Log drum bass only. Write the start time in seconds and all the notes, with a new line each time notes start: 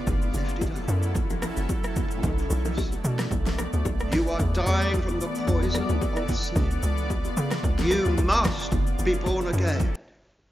0.07 F#1
0.34 F#1
0.88 F#2
1.15 A1
1.57 F#1
2.23 B1
2.50 B1
3.04 B2
3.31 B1
3.73 D2
3.86 B1
4.13 A1
4.40 E2
4.67 E2
5.21 E3
5.48 E2
5.90 D2
6.56 C#2
6.83 C#2
7.37 C#3
7.64 C#2
8.06 D2
8.18 C#2
8.45 F#1
8.72 F#1
8.99 F#1
9.53 F#2
9.80 A1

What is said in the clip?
been lifted up upon a cross. You are dying from the poison of sin. You must be born again.